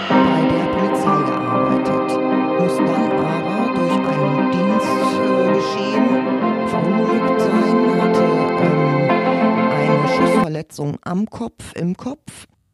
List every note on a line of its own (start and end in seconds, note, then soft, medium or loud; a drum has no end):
0.00 0.13 F5 soft
0.00 0.13 F6 soft
0.00 cymbal swell soft
0.09 0.25 C2 medium
0.09 0.25 C3 medium
0.09 3.21 C3 medium
0.09 3.21 D#3 medium
0.09 0.25 G3 medium
0.09 3.21 C4 medium
0.09 0.25 D#4 medium
0.09 3.21 G4 medium
0.09 3.22 C5 medium
0.09 6.07 C6 soft
0.09 impact soft
0.42 0.49 C2 soft
0.42 0.48 C3 soft
0.42 0.49 G3 soft
0.58 0.64 C3 soft
0.58 0.64 G3 soft
0.58 0.65 C4 soft
0.74 0.80 C2 medium
0.74 0.80 C3 medium
0.74 0.81 G3 soft
0.74 0.81 D#4 soft
0.74 6.06 D#6 soft
0.89 0.96 C3 soft
0.89 0.96 G3 soft
0.89 0.97 C4 soft
1.05 1.12 C2 soft
1.05 1.12 C3 soft
1.05 1.12 G3 soft
1.05 1.13 G3 soft
1.05 2.91 D6 soft
1.21 1.27 C3 medium
1.21 1.28 G3 medium
1.21 1.29 D#4 medium
1.53 1.59 C3 soft
1.53 1.60 G3 soft
1.68 1.75 C2 medium
1.68 1.74 C3 medium
1.68 1.75 G3 medium
1.68 1.76 D#4 medium
1.84 1.90 C3 soft
1.84 1.91 G3 soft
1.84 1.90 C4 soft
2.31 2.37 C2 medium
2.31 2.37 C3 medium
2.31 2.38 G3 soft
2.31 2.37 D#4 medium
2.78 2.85 C3 medium
2.78 2.85 G3 medium
2.78 2.85 D#4 medium
2.94 3.01 C2 soft
2.94 3.01 C3 soft
2.94 3.00 G3 soft
2.94 3.00 C4 medium
3.10 3.16 C3 soft
3.10 3.17 G3 medium
3.25 3.33 C2 medium
3.25 3.32 C3 medium
3.25 6.38 C3 medium
3.25 6.38 D#3 medium
3.25 3.33 G3 soft
3.25 6.37 C4 medium
3.25 3.32 D#4 medium
3.25 6.37 G4 medium
3.25 6.37 C5 medium
3.57 3.64 C2 soft
3.57 3.64 C3 soft
3.57 3.63 G3 soft
3.57 3.64 G3 soft
3.73 3.79 C3 soft
3.73 3.80 G3 soft
3.73 3.80 C4 soft
3.89 3.96 C2 medium
3.89 3.96 C3 soft
3.89 3.96 G3 medium
3.89 3.95 D#4 soft
4.05 4.12 C3 soft
4.05 4.11 G3 soft
4.05 4.11 C4 soft
4.21 4.27 C2 soft
4.21 4.27 C3 soft
4.21 4.27 G3 soft
4.21 4.28 G3 soft
4.37 4.43 C3 medium
4.37 4.43 G3 medium
4.37 4.43 D#4 soft
4.68 4.74 C3 soft
4.68 4.75 G3 soft
4.83 4.90 C2 medium
4.83 4.90 C3 medium
4.83 4.90 G3 medium
4.83 4.91 D#4 medium
4.99 5.06 C3 soft
4.99 5.06 G3 soft
4.99 5.07 C4 soft
5.46 5.52 C2 medium
5.46 5.53 C3 medium
5.46 5.53 G3 medium
5.46 5.54 D#4 medium
5.93 6.00 C3 medium
5.93 5.99 G3 soft
5.93 6.00 D#4 medium
6.09 6.16 C2 soft
6.09 6.16 C3 medium
6.09 6.16 G3 medium
6.09 6.17 C4 soft
6.24 6.32 C3 soft
6.24 6.31 G3 medium
6.24 6.33 G3 medium
6.40 6.47 F1 medium
6.40 6.48 F2 medium
6.40 9.38 C3 medium
6.40 9.38 F3 medium
6.40 6.46 A3 medium
6.40 9.37 C4 medium
6.40 6.48 F4 medium
6.40 9.37 A4 medium
6.40 9.51 C5 medium
6.40 10.44 C7 soft
6.72 6.79 F1 soft
6.72 6.79 F2 medium
6.72 6.79 A3 soft
6.72 6.80 A3 soft
6.88 6.95 F2 soft
6.88 6.94 A3 soft
6.88 6.97 C4 soft
7.03 7.10 F1 medium
7.03 7.11 F2 medium
7.03 7.10 A3 medium
7.03 10.44 C#7 soft
7.08 7.14 F4 medium
7.20 7.26 F2 medium
7.20 7.27 A3 soft
7.20 7.29 C4 soft
7.35 7.42 F1 soft
7.35 7.42 F2 soft
7.35 7.41 A3 medium
7.39 7.45 A3 soft
7.51 7.57 F2 medium
7.51 7.58 A3 medium
7.51 7.60 F4 medium
7.82 7.88 F2 soft
7.82 7.89 A3 medium
7.82 7.90 A3 soft
7.98 8.05 F1 medium
7.98 8.04 F2 medium
7.98 8.05 A3 medium
7.98 8.06 F4 medium
8.13 8.20 F2 soft
8.13 8.21 A3 medium
8.13 8.21 C4 medium
8.60 8.67 F1 medium
8.60 8.66 F2 medium
8.60 8.68 A3 medium
8.60 8.68 F4 medium
9.08 9.14 F2 medium
9.08 9.15 A3 medium
9.08 9.15 F4 medium
9.23 9.30 F1 medium
9.23 9.30 F2 medium
9.23 9.31 A3 medium
9.23 9.31 C4 medium
9.39 9.45 F2 medium
9.39 9.47 A3 medium
9.54 9.61 F1 medium
9.54 9.61 F2 medium
9.54 10.44 C3 medium
9.54 10.44 F3 medium
9.54 9.61 A3 medium
9.54 10.44 C4 medium
9.54 9.62 F4 medium
9.54 10.44 A4 medium
9.54 10.44 C5 medium
9.86 9.92 F1 medium
9.86 9.93 F2 medium
9.86 9.94 A3 medium
10.02 10.08 F2 medium
10.02 10.09 A3 medium
10.02 10.10 C4 medium
10.17 10.23 F1 medium
10.17 10.24 F2 medium
10.17 10.24 A3 medium
10.17 10.25 F4 medium
10.34 10.40 F2 medium
10.34 10.40 A3 soft
10.34 10.41 C4 medium